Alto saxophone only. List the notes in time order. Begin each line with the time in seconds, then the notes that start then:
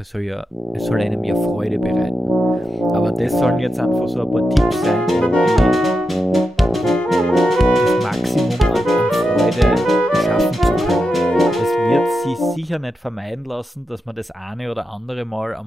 4.56 D4
4.70 D#4
4.81 F4
5.06 F4
5.21 G#4
5.32 F#4
5.57 D#4
6.59 D4
6.73 D#4
6.83 F4
7.07 F4
7.20 F4
7.32 F#4
7.57 F#4
8.61 F4
8.74 F#4
8.86 G#4
9.09 A#4
9.22 B4
9.60 D#4
9.74 F#4
9.86 G#4
10.09 B4
10.24 B4
10.62 D4
10.75 D#4
10.86 F4
10.92 F#4
11.00 F#4
11.11 F4
11.35 F#4
11.48 F4
11.60 F4